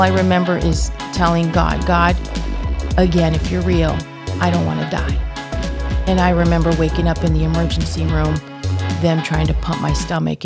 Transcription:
Already playing: F#2 C#3 C#4 E4
0.07 B3 C#4 E4 G#4, closed hi-hat
0.18 E5, snare, closed hi-hat
0.34 E5
0.45 B3 C#4 E4 G#4 G#5
0.61 C#2, closed hi-hat
0.72 kick, closed hi-hat
1.00 B3 C#4 E4 G#4 B5, open hi-hat
1.16 B1 B5, kick, snare, closed hi-hat
1.27 snare, closed hi-hat
1.43 closed hi-hat
1.54 C#2 B3 C#4 E4 G#4, kick, snare
1.70 snare, closed hi-hat
1.82 closed hi-hat
2.09 G#1, kick, open hi-hat
2.25 closed hi-hat
2.36 snare, closed hi-hat
2.63 C#2 B5, kick
2.80 closed hi-hat
2.91 C#2, kick, closed hi-hat
3.18 B3 C#4 E4 G#4 E5, open hi-hat
3.34 E2, kick, snare, closed hi-hat
3.46 snare, closed hi-hat
3.61 E2, closed hi-hat
3.72 B3 C#4 E4 B4, kick
3.88 E2, snare, closed hi-hat
4.00 closed hi-hat
4.27 F#2, open hi-hat
4.43 B3 C#4 E4 G#4, closed hi-hat
4.54 E5, snare, closed hi-hat
4.70 E5
4.81 B3 C#4 E4 G#4 F#5
4.98 C#2, closed hi-hat
5.09 kick, closed hi-hat
5.36 B3 C#4 E4 G#4, open hi-hat
5.52 B1 E5, kick, snare, closed hi-hat
5.55 snare
5.58 snare
5.61 B1 C#5, snare
5.64 snare, closed hi-hat
5.68 snare
5.72 snare
5.76 C#5, snare, closed hi-hat
5.91 B3 C#4 E4 G#4, kick, snare
6.07 C#2, snare, closed hi-hat
6.18 B4, closed hi-hat
6.34 B1 B4
6.45 B3 C#4 E4 G#4, kick, open hi-hat
6.61 B3 C#4 E4 G#4, closed hi-hat
6.73 B1, snare, closed hi-hat
6.89 closed hi-hat
7.00 kick
7.16 E2, closed hi-hat
7.27 C#2 G#4, kick, closed hi-hat
7.54 B3 C#4 E4 G#4 E5, open hi-hat
7.70 E2, kick, snare, closed hi-hat
7.82 snare, closed hi-hat
7.97 E2, closed hi-hat
8.09 B3 C#4 E4 B4, kick
8.25 E2, snare, closed hi-hat
8.36 closed hi-hat
8.63 F#2, open hi-hat
8.79 B3 C#4 E4 G#4, closed hi-hat
8.90 E5, snare, closed hi-hat
9.06 E5
9.17 B3 C#4 E4 G#4 G#5
9.34 C#2, closed hi-hat
9.45 kick, closed hi-hat
9.73 B3 C#4 E4 G#4 B5, open hi-hat
9.89 B1 B5, kick, snare, closed hi-hat
10.00 snare, closed hi-hat

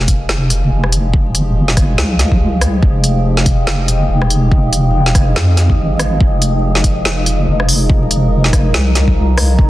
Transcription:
Already playing: F1 F3 G#3 D#4 G4
0.08 kick, closed hi-hat
0.29 F1, snare
0.50 closed hi-hat
0.71 F1
0.84 cross-stick
0.92 closed hi-hat
1.14 kick
1.35 closed hi-hat
1.68 snare
1.77 kick, cross-stick, closed hi-hat
1.98 C2, snare
2.19 snare, closed hi-hat
2.32 kick
2.61 cross-stick, closed hi-hat
2.83 F1, kick
3.04 closed hi-hat
3.37 snare
3.46 kick, closed hi-hat
3.67 F1, snare
3.88 closed hi-hat
4.09 F1
4.22 cross-stick
4.30 closed hi-hat
4.52 kick
4.73 closed hi-hat
5.06 snare
5.15 kick, cross-stick, closed hi-hat
5.36 F2, snare
5.57 snare, closed hi-hat
5.70 kick
5.78 G#1
5.99 cross-stick, closed hi-hat
6.21 F1 A#4, kick
6.42 closed hi-hat
6.75 snare
6.84 kick, closed hi-hat
7.05 F1, snare
7.26 closed hi-hat
7.47 F1
7.60 cross-stick
7.69 open hi-hat
7.90 kick
8.11 closed hi-hat
8.44 snare
8.53 kick, cross-stick, closed hi-hat
8.74 C2, snare
8.95 snare, closed hi-hat
9.08 kick
9.38 cross-stick, open hi-hat
9.59 F1, kick

